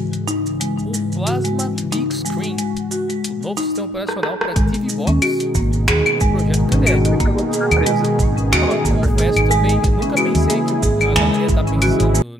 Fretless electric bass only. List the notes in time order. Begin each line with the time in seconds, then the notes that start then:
4.56 G#1
5.07 D#2
5.55 G#1
5.88 D#2
6.21 G#1
6.72 G#1
7.20 G#1
7.71 D#2
8.19 G#1
8.52 D#2
8.85 G#1
9.36 G#1
9.84 G#1
10.35 D#2
10.83 G#1
11.16 D#2
11.49 G#1
12.00 G#1